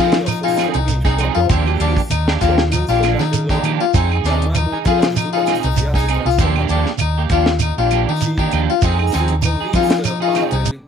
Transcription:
Already playing: clean electric guitar F3 C4 D#4, fingered electric bass F3, harpsichord F4
0.00 clean electric guitar G#4
0.12 snare, closed hi-hat
0.26 harpsichord D#4, closed hi-hat, claves, shekere
0.43 clean electric guitar C4 D#4 G#4, harpsichord F4
0.57 clean electric guitar F3 C4 D#4 G#4, snare, closed hi-hat, claves, shekere
0.74 fingered electric bass C2, harpsichord D#4, closed hi-hat
0.88 closed hi-hat, shekere
1.05 clean electric guitar C4 D#4 G#4, harpsichord D#4, kick, snare
1.18 clean electric guitar F3 C4 D#4 G#4, closed hi-hat, claves, shekere
1.35 fingered electric bass F2, harpsichord F4
1.49 fingered electric bass D#2, clean electric guitar F3 A#3 D4 G4, harpsichord C4, kick, closed hi-hat, shekere
1.66 clean electric guitar A#3 D4 G4, claves
1.80 fingered electric bass D#2, clean electric guitar F3 A#3 D4 G4, harpsichord D4, closed hi-hat, shekere
1.97 kick
2.10 fingered electric bass D#2, harpsichord D#4, closed hi-hat, claves, shekere
2.28 clean electric guitar A#3 D4 G4, snare
2.41 fingered electric bass D#2, clean electric guitar F3 A#3 D4 G4, harpsichord F4, kick, closed hi-hat, shekere
2.58 snare
2.72 harpsichord D#4, closed hi-hat, claves, shekere
2.88 fingered electric bass A#1, clean electric guitar A#3 D4 G4, harpsichord F4
3.03 clean electric guitar F3 A#3 D4, muted clean electric guitar stroke, snare, closed hi-hat, claves, shekere
3.19 fingered electric bass D#3, harpsichord D#4, snare
3.33 closed hi-hat, shekere
3.49 clean electric guitar A#3 D4 G4, harpsichord D#4, kick, snare
3.63 fingered electric bass D#3, clean electric guitar F3 A#3 D4 G4, closed hi-hat, claves, shekere
3.81 harpsichord F4
3.94 fingered electric bass F2, clean electric guitar C4 D#4 G#4, harpsichord C4, kick, closed hi-hat, shekere
4.11 clean electric guitar D#4 G#4, claves
4.24 fingered electric bass D#2, clean electric guitar C4 D#4 G#4, harpsichord D4, snare, closed hi-hat, shekere
4.42 closed hi-hat
4.55 harpsichord D#4, closed hi-hat, claves, shekere
4.72 clean electric guitar D#4 G#4, muted fingered electric bass stroke
4.85 fingered electric bass F3, clean electric guitar C4 G#4, harpsichord F4, kick, closed hi-hat, shekere
5.02 snare, closed hi-hat
5.16 harpsichord D#4, closed hi-hat, claves, shekere
5.33 clean electric guitar D#4 G#4, harpsichord F4
5.47 clean electric guitar C4 D#4 G#4, snare, closed hi-hat, claves, shekere
5.63 fingered electric bass C2, harpsichord D#4, closed hi-hat
5.77 closed hi-hat, shekere
5.94 harpsichord D#4, clean electric guitar D#4 G#4, kick, snare
6.08 clean electric guitar C4 D#4 G#4, closed hi-hat, claves, shekere
6.25 fingered electric bass C2, harpsichord F4
6.38 fingered electric bass D#2, clean electric guitar F3 A#3 D4 G4, harpsichord C4, kick, closed hi-hat, shekere
6.56 clean electric guitar A#3 D4 G4, claves
6.68 fingered electric bass D#2, clean electric guitar F3 A#3 D4 G4, harpsichord D4, closed hi-hat, shekere
6.86 snare
6.98 fingered electric bass D#2, harpsichord D#4, closed hi-hat, claves, shekere
7.18 clean electric guitar A#3 G4
7.29 fingered electric bass D#2, clean electric guitar F3 A#3 D4 G4, harpsichord F4, kick, closed hi-hat, shekere
7.46 snare
7.59 harpsichord D#4, closed hi-hat, claves, shekere
7.78 fingered electric bass A#1, clean electric guitar A#3 D4 G4, harpsichord F4
7.91 clean electric guitar F3 A#3 D4 G4, closed hi-hat, claves, shekere
8.08 fingered electric bass D#3, harpsichord D#4
8.21 closed hi-hat, shekere
8.38 clean electric guitar A#3 D4 G4, harpsichord D#4, kick
8.51 fingered electric bass D#2, clean electric guitar F3 A#3 D4 G4, closed hi-hat, claves, shekere
8.70 harpsichord F4
8.82 fingered electric bass F2, clean electric guitar C4 D#4 G#4, harpsichord C4, kick, closed hi-hat, shekere
8.99 clean electric guitar D#4 G#4, claves
9.12 fingered electric bass D#2, clean electric guitar C4 D#4 G#4, harpsichord C4, snare, closed hi-hat, shekere
9.28 closed hi-hat
9.42 harpsichord D#4, closed hi-hat, claves, shekere
9.60 clean electric guitar D#4 G#4, muted fingered electric bass stroke
9.73 fingered electric bass F3, clean electric guitar C4 D#4 G#4, harpsichord F4, kick, closed hi-hat, shekere
9.90 snare, closed hi-hat
10.04 harpsichord D#4, closed hi-hat, claves, shekere
10.20 clean electric guitar D#4 G#4, harpsichord F4
10.35 clean electric guitar C4 D#4 G#4, snare, closed hi-hat, claves, shekere
10.51 fingered electric bass C2, harpsichord D#4, closed hi-hat
10.65 closed hi-hat, shekere

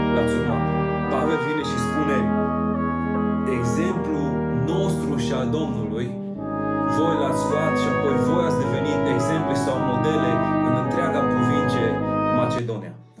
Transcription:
Already playing: tuba D#2, trombone D#3, french horn G3, trumpet A#3 A#4
0.49 trombone D#3, french horn G3, trumpet A#3 G4
1.03 trumpet B3
1.24 trumpet A#4
1.60 tuba E2, trombone G#3, french horn G#3, trumpet C#4 G#4
2.36 trumpet D#5
2.74 trombone G#3, french horn G#3, trumpet C#4 C#5
3.15 trumpet G#4
3.54 trumpet A#4
3.92 tuba D#2, trombone D#3, french horn G3, trumpet A#3 A#4
5.15 trombone A#3
5.55 trombone G#3
5.96 trombone G3
6.36 tuba G#1, trombone C#4, french horn D#4, trumpet D#4 G#4
7.14 trumpet B4
7.51 trombone B3, french horn B3, trumpet C#5
8.08 trumpet A#4
8.26 trumpet B4
8.62 trombone C#4, french horn C#4, trumpet E4 A#4
9.19 trumpet G#4
9.37 trumpet F#4
9.74 tuba G1, trombone D#4, french horn D#4, trumpet D#4 G4
10.12 french horn E4
10.48 french horn D#4
10.84 tuba G#1, trombone B3, french horn C#4, trumpet G#4
11.23 french horn B3
11.62 french horn C#4
12.00 french horn D#4, trumpet D#4 D#5

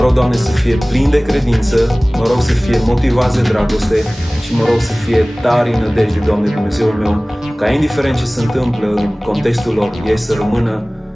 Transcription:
Already playing: analog synth pad G3 G4
0.09 analog synth bass G1, acid bass G2, kick, closed hi-hat
0.22 acid bass D3, mid tom, cowbell
0.33 acid bass A2, open hi-hat
0.46 analog synth bass D2, acid bass G2, closed hi-hat, cowbell
0.57 kick, clap, closed hi-hat
0.70 acid bass G3
0.81 analog synth bass G1, acid bass A#2, open hi-hat, cowbell
0.94 acid bass F2, closed hi-hat
1.05 acid bass D3, kick, closed hi-hat, cowbell
1.18 acid bass G2
1.29 analog synth bass G1, acid bass A2, open hi-hat, mid tom, cowbell
1.42 closed hi-hat
1.53 acid bass F2, kick, clap, closed hi-hat, cowbell
1.66 analog synth bass G1, acid bass G3
1.77 open hi-hat
1.90 acid bass F2, closed hi-hat, cowbell
2.01 analog synth bass G1, acid bass G2, kick, closed hi-hat
2.14 acid bass D3, mid tom, cowbell
2.25 acid bass A2, open hi-hat
2.38 analog synth bass D2, acid bass G2, closed hi-hat, cowbell
2.49 kick, clap, closed hi-hat
2.62 acid bass G3
2.73 analog synth bass G1, acid bass A#2, open hi-hat, cowbell
2.86 acid bass F2, closed hi-hat
2.97 acid bass D3, kick, snare, closed hi-hat, cowbell
3.10 acid bass G2, snare
3.21 analog synth bass G2, acid bass A2, kick, snare, open hi-hat, cowbell
3.34 snare, closed hi-hat
3.45 acid bass F2, snare, clap, closed hi-hat, cowbell
3.58 analog synth bass D1, acid bass G3, mid tom
3.69 snare, open hi-hat
3.82 acid bass F2, snare, closed hi-hat, cowbell
3.93 acid bass D2, analog synth pad D4, downlifter
4.06 acid bass A2, cowbell
4.18 acid bass E2
4.30 acid bass D2, cowbell
4.54 acid bass D3
4.65 acid bass F2, muted trumpet F4, cowbell
4.78 acid bass C2, muted trumpet F4
4.89 acid bass A2, cowbell
5.02 acid bass D2
5.13 acid bass E2, cowbell
5.37 acid bass C2, cowbell
5.50 acid bass D3
5.74 acid bass C2, cowbell
5.85 acid bass D2
5.98 acid bass A2, cowbell
6.09 acid bass E2
6.22 acid bass D2, cowbell
6.46 acid bass D3
6.57 acid bass F2, cowbell
6.70 acid bass C2
6.81 acid bass A2, cowbell
6.94 acid bass D2
7.05 acid bass E2, cowbell
7.29 acid bass C2, cowbell
7.42 acid bass D3
7.66 acid bass C2, cowbell
7.78 acid bass D2
7.90 acid bass A2, cowbell
8.02 acid bass E2
8.14 acid bass D2, cowbell
8.38 acid bass D3
8.49 acid bass F2, cowbell
8.62 acid bass C2
8.73 acid bass A2, cowbell
8.86 acid bass D2
8.97 acid bass E2, cowbell
9.21 acid bass C2, cowbell
9.34 acid bass D3
9.58 acid bass C2, cowbell
9.70 acid bass D2
9.82 acid bass A2, cowbell
9.94 acid bass E2
10.06 acid bass D2, cowbell
10.30 acid bass D3
10.41 acid bass F2, cowbell
10.54 acid bass C2
10.65 swell

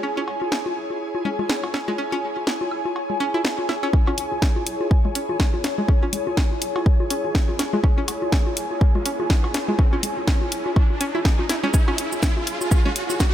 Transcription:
Already playing: ambient pad E4 G#4 C#5 G#5
0.03 synth pluck C#4
0.17 sub bass C#2, synth pluck C#4, high conga
0.28 sub bass C#2, cowbell
0.42 sub bass C#2, high conga
0.52 snare
0.66 sub bass G#1, high conga
0.76 sub bass B1
0.90 high conga
1.15 high conga
1.25 synth pluck C#4, low conga
1.39 sub bass G#1, high conga, low conga
1.49 snare
1.64 sub bass E2, cowbell, high conga
1.74 synth pluck C#4, snare, high woodblock
1.88 synth pluck G#3, high conga
1.98 synth pluck C#4
2.12 sub bass C#2, synth pluck C#4, high conga
2.23 sub bass C#2
2.37 sub bass C#2, high conga
2.47 snare
2.61 sub bass G#1, high conga
2.71 sub bass B1, high woodblock
2.85 high conga
2.96 cowbell
3.10 high conga, low conga
3.20 sub bass G#1, synth pluck C#4
3.34 synth pluck E4, high conga
3.45 snare
3.59 high conga
3.69 sub bass G#1, synth pluck E4, snare, high woodblock
3.83 synth pluck C#4, high conga, high woodblock
3.93 synth pluck C#4, kick, riser
4.07 sub bass C#2, synth pluck C#4, cowbell, high conga
4.18 sub bass C#2, closed hi-hat
4.32 sub bass C#2, high conga
4.42 kick, snare
4.56 sub bass G#1, high conga
4.67 sub bass B1, closed hi-hat
4.81 high conga
4.91 kick
5.05 high conga, low conga
5.15 synth pluck C#4, closed hi-hat
5.29 sub bass G#1, high conga
5.40 kick, snare, cowbell, low conga
5.54 sub bass E2, high conga
5.64 synth pluck C#4, snare, closed hi-hat
5.78 synth pluck G#3, high conga, low conga
5.88 synth pluck C#4, kick
6.03 sub bass C#2, synth pluck C#4, high conga
6.13 sub bass C#2, closed hi-hat, low conga
6.27 sub bass C#2, high conga
6.37 kick, snare
6.51 sub bass G#1, high conga
6.62 sub bass B1, closed hi-hat
6.76 cowbell, high conga
6.86 kick
7.00 high conga
7.10 synth pluck C#4, closed hi-hat
7.24 sub bass G#1, high conga
7.35 kick, snare
7.49 sub bass E2, high conga
7.59 synth pluck C#4, snare, closed hi-hat
7.73 synth pluck G#3, high conga, low conga
7.84 synth pluck C#4, kick
7.98 sub bass C#2, synth pluck C#4, high conga
8.08 sub bass C#2, closed hi-hat, cowbell
8.22 sub bass C#2, high conga
8.32 kick, snare
8.46 sub bass G#1, high conga
8.57 sub bass B1, closed hi-hat
8.71 high conga
8.81 kick
8.95 high conga, low conga
9.06 synth pluck C#4, closed hi-hat
9.20 sub bass G#1, high conga
9.30 kick, snare, low conga
9.44 sub bass E2, cowbell, high conga
9.54 synth pluck C#4, snare, closed hi-hat
9.68 synth pluck G#3, high conga, low conga
9.79 synth pluck C#4, kick
9.93 sub bass C#2, synth pluck C#4, high conga
10.03 sub bass C#2, closed hi-hat, low conga
10.17 sub bass C#2, high conga
10.28 kick, snare
10.42 sub bass G#1, high conga
10.52 sub bass B1, closed hi-hat
10.66 high conga
10.76 kick, cowbell
10.90 high conga
11.01 synth pluck C#4, closed hi-hat
11.15 sub bass G#1, synth pluck E4, high conga
11.25 kick, snare
11.39 sub bass E2, high conga
11.49 synth pluck E4, snare, closed hi-hat
11.63 synth pluck C#4, high conga, low conga
11.74 synth pluck C#4, kick, shaker
11.88 sub bass C#2, synth pluck C#4, cowbell, high conga
11.98 sub bass C#2, closed hi-hat
12.12 sub bass C#2, high conga, shaker
12.23 kick, snare, shaker
12.37 sub bass G#1, high conga
12.47 sub bass B1, closed hi-hat
12.61 high conga, shaker
12.71 synth pluck C#4, kick, shaker
12.85 synth pluck C#4, high conga, low conga
12.96 closed hi-hat
13.10 sub bass G#1, high conga, shaker
13.20 kick, snare, cowbell, low conga, shaker

